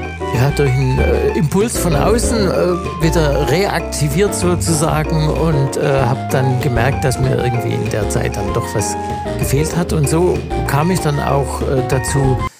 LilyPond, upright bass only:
\new Staff \with { instrumentName = "Upright bass" } { \clef bass \time 4/4 \key e \minor \tempo 4 = 192 e,4. b,,4. d,4~ | d,4. bes,,4. ees,4~ | \key c \minor ees,4. bes,,4. c,4~ | c,4. g,4. ces,4~ |
ces,4. fis,4. aes,4~ | aes,4. g,4 g,8 ges,4~ | ges,4. des,4. f,4~ | f,4. bes,,4 d,8 ees,4~ |
ees,4. bes,,4. d,4~ | d,4. a,,4 a,,8 g,,4 | }